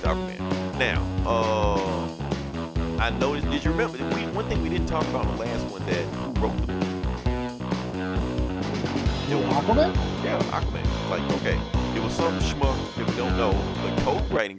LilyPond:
<<
  \new Staff \with { instrumentName = "Picked electric bass" } { \clef bass \time 4/4 \key b \major \tempo 4 = 134 fis8 r16 fis,8. cis,8 fis,8. fis,8. e,16 r16 | e,8 r16 cis,8. e,16 r16 e,8 r16 b,,8. e,16 r16 | e8 r16 e,8. b,,8 e,8. b,,8. b,,16 r16 | b,,8 r16 gis,,8. b,,16 r16 b,,8 r16 fis,8. b,,16 r16 |
b,8 r16 b,,8. fis,8 b,,8. fis,16 gis,,8 fis,,8 | \key fis \major fis,,8 r16 ais,,8 fis,8. fis,,8 ais,,8. fis,,16 r16 fis,,16 | a,,8. cis,8 a,,8 r16 b,,4 fis,8 dis,16 r16 | fis,,8 r16 ais,,8 fis,8. fis,,8 ais,,8. fis,,16 r16 dis,16 | }
  \new DrumStaff \with { instrumentName = "Drums" } \drummode { \time 4/4 <hho bd>8 hho8 <hho sn>8 hho8 <hho bd>8 <hho bd>8 sn8 bd16 sn16 | hho8 hho8 <hho sn>8 hho8 <hho bd>8 <hho bd>8 <hho sn>8 <hho bd>16 sn16 | <hho bd>8 hho8 <hho sn>8 hho8 <hho bd>8 <hho bd>8 <hho sn>8 <hho bd>16 sn16 | hho8 hho8 <hho sn>8 hho8 <hho bd>8 <hho bd>8 <hho sn>8 <hho bd>16 sn16 |
<hho bd>8 hho8 <hho sn>8 hho8 <hho bd>8 <hho bd>8 sn16 sn16 sn16 sn16 | <cymc bd>8 cymc8 <cymc sn>8 <cymc bd>8 <cymc bd>8 cymc8 <cymc sn>8 <cymc bd>8 | <cymc bd>8 cymc8 <cymc sn>8 <cymc bd>8 <cymc bd>8 cymc8 <cymc sn>8 <cymc bd>8 | <cymc bd>8 cymc8 <cymc sn>8 <cymc bd>8 <cymc bd>8 cymc8 <cymc sn>8 <cymc bd>8 | }
>>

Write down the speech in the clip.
to Aquaman. Now, uh, I noticed. Did you remember? We one thing we didn't talk about in the last one that who wrote the movie? It was- Aquaman? Yeah, Aquaman. Like, okay, it was some schmuck that we don't know, but co-writing